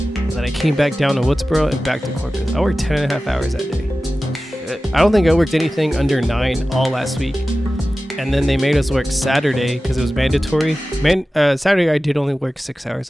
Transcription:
0.00 0.14 A#3 medium
0.16 0.48 C2 loud
0.16 0.28 G3 loud
0.16 finger snap soft
0.29 0.39 G4 medium
0.29 kick medium
0.29 shaker medium
0.47 0.58 G1 loud
0.47 open hi-hat medium
0.47 shaker soft
0.60 0.77 C5 loud
0.60 finger snap loud
0.60 open hi-hat soft
0.60 shaker soft
0.78 0.91 A#4 medium
0.92 1.08 G3 medium
0.92 shaker medium
1.09 1.21 G3 medium
1.09 open hi-hat medium
1.09 shaker soft
1.23 1.49 C2 medium
1.23 1.39 C4 medium
1.23 kick loud
1.23 open hi-hat soft
1.23 shaker soft
1.40 1.53 C5 medium
1.54 1.68 G1 loud
1.54 2.01 C4 medium
1.54 shaker medium
1.72 open hi-hat medium
1.72 low conga medium
1.72 shaker soft
1.85 finger snap loud
1.85 open hi-hat soft
1.85 shaker soft
2.03 2.16 C5 medium
2.03 low conga medium
2.16 kick loud
2.16 shaker medium
2.34 2.74 C2 loud
2.34 2.47 G4 loud
2.34 open hi-hat medium
2.34 shaker soft
2.48 2.64 A#3 medium
2.48 open hi-hat soft
2.48 shaker soft
2.65 3.09 G3 loud
2.79 2.93 A#1 loud
2.79 kick loud
2.79 shaker medium
2.97 open hi-hat medium
2.97 shaker soft
3.10 3.27 G4 medium
3.10 finger snap medium
3.10 open hi-hat soft
3.10 shaker soft
3.28 3.39 C2 medium
3.41 3.56 C2 loud
3.41 3.58 F4 loud
3.41 shaker medium
3.59 3.72 G4 loud
3.59 open hi-hat medium
3.59 shaker soft
3.72 3.98 C2 loud
3.72 3.89 C4 medium
3.72 kick loud
3.72 open hi-hat soft
3.72 shaker soft
3.90 4.02 C5 medium
4.03 4.18 G1 loud
4.03 4.51 C4 medium
4.03 shaker medium
4.22 open hi-hat medium
4.22 low conga medium
4.22 shaker soft
4.35 finger snap medium
4.35 open hi-hat soft
4.35 shaker soft
4.53 4.66 C5 medium
4.67 shaker medium
4.84 5.08 C2 loud
4.84 4.97 G4 loud
4.84 kick loud
4.84 open hi-hat medium
4.84 shaker soft
4.98 5.14 A#3 medium
4.98 open hi-hat soft
4.98 shaker soft
5.15 5.26 C2 loud
5.15 5.59 G3 loud
5.29 5.43 D#2 loud
5.29 kick medium
5.29 shaker medium
5.47 open hi-hat medium
5.47 shaker soft
5.60 5.77 G4 medium
5.60 finger snap medium
5.60 open hi-hat soft
5.60 shaker soft
5.91 6.06 C2 medium
5.91 6.08 F4 loud
5.91 shaker medium
6.09 6.22 G4 loud
6.09 open hi-hat medium
6.09 shaker soft
6.22 6.49 C2 loud
6.22 6.39 C4 medium
6.22 kick loud
6.22 open hi-hat soft
6.22 shaker soft
6.40 6.52 C5 medium
6.54 6.68 G1 loud
6.54 7.01 C4 medium
6.54 shaker medium
6.72 open hi-hat medium
6.72 low conga medium
6.72 shaker soft
6.85 finger snap loud
6.85 open hi-hat soft
6.85 shaker soft
7.03 7.16 C5 medium
7.03 low conga medium
7.17 kick loud
7.17 shaker medium
7.34 7.75 C2 medium
7.34 7.47 G4 loud
7.34 open hi-hat medium
7.34 shaker soft
7.48 7.64 A#3 medium
7.48 open hi-hat soft
7.48 shaker soft
7.66 8.09 G3 loud
7.79 7.93 A#1 loud
7.79 kick loud
7.79 shaker medium
7.97 open hi-hat medium
7.97 shaker soft
8.10 8.27 G4 medium
8.10 finger snap medium
8.10 open hi-hat soft
8.10 shaker soft
8.28 8.39 C2 loud
8.41 8.56 C2 loud
8.41 8.58 F4 loud
8.41 shaker medium
8.59 8.72 G4 loud
8.59 open hi-hat medium
8.59 shaker soft
8.73 8.99 C2 medium
8.73 8.89 C4 medium
8.73 kick loud
8.73 open hi-hat medium
8.73 shaker soft
8.91 9.03 C5 medium
8.91 shaker soft
9.04 9.18 G1 loud
9.04 9.51 C4 medium
9.04 shaker medium
9.22 open hi-hat medium
9.22 low conga medium
9.22 shaker soft
9.35 finger snap loud
9.35 open hi-hat soft
9.35 shaker soft
9.53 9.66 C5 medium
9.53 low conga medium
9.53 shaker soft
9.68 shaker medium
9.85 10.09 C2 medium
9.85 9.97 G4 loud
9.85 kick loud
9.85 open hi-hat medium
9.85 shaker soft
9.98 10.14 A#3 medium
9.98 open hi-hat soft
9.98 shaker soft
10.16 10.27 C2 loud
10.16 10.28 G3 loud
10.29 10.43 D#2 loud
10.29 10.46 D#4 loud
10.29 kick medium
10.29 shaker medium
10.47 open hi-hat medium
10.47 shaker soft
10.61 10.77 C4 medium
10.61 finger snap loud
10.61 open hi-hat soft
10.61 shaker soft
10.79 shaker soft
10.92 11.13 G1 medium
10.92 11.08 G4 medium
10.92 shaker medium
11.10 11.13 D#4 medium
11.10 open hi-hat medium

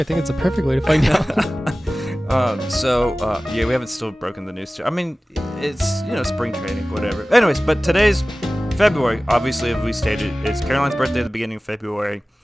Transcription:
0.11 0.95 C#2 medium
0.11 0.39 C#4 medium
0.11 0.41 C#5 loud
0.11 kick soft
0.11 open hi-hat soft
0.41 0.82 A#3 medium
0.41 0.85 A#4 loud
0.56 closed hi-hat soft
0.84 1.42 G#3 medium
0.84 1.67 G#4 medium
0.84 open hi-hat soft
0.99 1.53 F#2 medium
0.99 kick soft
0.99 open hi-hat soft
1.43 1.69 E3 medium
1.43 1.69 G#3 medium
1.43 1.69 A#3 medium
1.43 1.69 C#4 medium
1.43 closed hi-hat soft
1.57 1.71 G#2 medium
1.71 1.85 D#2 medium
1.71 open hi-hat soft
1.87 2.27 G#2 medium
1.87 2.12 D#3 medium
1.87 2.12 G3 soft
1.87 2.12 A#3 medium
1.87 2.13 C4 medium
1.87 2.32 A#4 medium
1.87 kick soft
1.87 open hi-hat soft
2.30 2.71 G2 medium
2.30 2.58 C4 medium
2.30 2.60 C5 medium
2.30 closed hi-hat soft
2.46 snare soft
2.59 2.74 C#4 medium
2.59 2.74 C#5 medium
2.59 snare soft
2.59 open hi-hat soft
2.73 3.58 D#2 medium
2.73 2.82 D#4 medium
2.73 2.79 D#5 medium
2.73 kick soft
2.73 open hi-hat soft
3.01 3.45 F4 medium
3.01 3.47 F5 loud
3.18 closed hi-hat medium
3.33 snare soft
3.45 4.90 D#4 medium
3.45 4.88 D#5 medium
3.45 snare soft
3.45 open hi-hat soft
3.62 kick medium
3.62 crash medium
5.36 5.79 E2 medium
5.36 5.62 D#3 medium
5.36 5.62 F#3 medium
5.36 5.62 G#3 medium
5.36 5.62 B3 medium
5.36 kick soft
5.36 ride medium
5.80 6.22 G2 medium
5.80 6.08 E4 medium
5.80 6.08 E5 medium
5.80 kick soft
5.80 hi-hat pedal medium
5.80 ride medium
6.09 6.24 E4 medium
6.09 6.25 E5 medium
6.24 6.66 F#2 medium
6.24 6.52 D#4 medium
6.24 6.51 D#5 loud
6.24 kick soft
6.24 ride medium
6.52 6.95 C#4 medium
6.52 6.94 C#5 loud
6.52 snare soft
6.67 7.10 E2 medium
6.67 kick soft
6.67 hi-hat pedal medium
6.67 ride medium
6.96 7.10 D#3 medium
6.96 7.10 F#3 medium
6.96 7.10 G#3 medium
6.96 7.10 C4 medium
6.96 7.42 C5 medium
6.96 ride soft
7.11 7.38 D#2 medium
7.11 kick soft
7.11 ride medium
7.40 7.82 D#4 medium
7.40 7.81 D#5 medium
7.40 muted upright bass stroke soft
7.54 7.97 C#2 medium
7.54 kick soft
7.54 hi-hat pedal medium
7.54 ride medium
7.85 7.99 C#4 medium
7.85 8.00 C#5 medium
7.98 8.25 C2 medium
7.98 8.41 C4 medium
7.98 8.68 C5 medium
7.98 kick soft
7.98 ride medium
8.13 snare soft
8.27 muted upright bass stroke soft
8.27 snare soft
8.42 8.85 G#1 medium
8.42 8.68 D#3 medium
8.42 8.68 F#3 medium
8.42 8.69 G#3 medium
8.42 8.69 C4 medium
8.42 kick soft
8.42 snare soft
8.42 hi-hat pedal medium
8.42 ride medium
8.71 kick medium
8.71 ride medium
8.86 9.29 C#2 medium
8.86 9.12 E3 soft
8.86 9.12 F#3 soft
8.86 9.12 B3 soft
8.86 9.12 D#4 medium
8.86 kick soft
8.86 ride medium
9.30 9.73 D#2 loud
9.30 9.58 E4 medium
9.30 9.58 E5 medium
9.30 kick soft
9.30 hi-hat pedal medium
9.30 ride medium
9.59 9.74 E4 medium
9.59 9.75 E5 medium
9.59 snare soft
9.59 ride medium
9.74 10.17 B1 medium
9.74 10.02 D#4 medium
9.74 10.01 D#5 medium
9.74 kick soft
10.02 10.45 C#4 medium
10.02 10.48 C#5 medium
10.02 kick medium
10.02 crash medium
10.17 10.60 C#2 medium
10.17 hi-hat pedal medium
10.46 10.88 F4 medium
10.46 10.91 F5 loud
10.46 ride medium
10.61 11.04 D2 medium
10.61 10.87 F3 medium
10.61 10.87 A3 medium
10.61 10.87 C4 medium
10.61 10.88 E4 medium
10.61 kick soft
10.61 ride medium
10.90 11.27 D4 medium
10.90 11.27 D5 loud
11.05 11.27 E2 medium
11.05 kick soft
11.05 hi-hat pedal medium
11.05 ride medium

